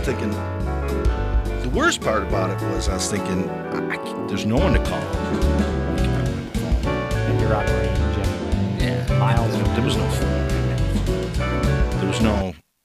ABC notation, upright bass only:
X:1
M:4/4
L:1/8
Q:"Swing" 1/4=212
K:A
V:1 name="Upright bass" clef=bass
F,,4 C,,3 z | =G,,,4 D,,4 | A,,,3 _B,,, E,,4 | z8 |
[K:D] D,, z F,,2 E,,2 D,,2 | C,,2 B,,,2 F,,, z ^A,,, z | B,,,2 A,,,2 (3C,, B,,, A,,, B,,,2 | D,,2 =F,,2 G,,2 B,,2 |
=C,2 A,,2 E,,2 =C,,2 | C,,2 B,,,2 F,,,2 ^A,,,2 | B,,,2 C,, z B,,,2 D,,2 |]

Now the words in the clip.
thinking, the worst part about it was I was thinking, I, I there's no one to call. You can, I don't have a phone. and you're out of range anyway. Yeah, and miles th- from there was no right? phone. I didn't have a phone at the time. There was no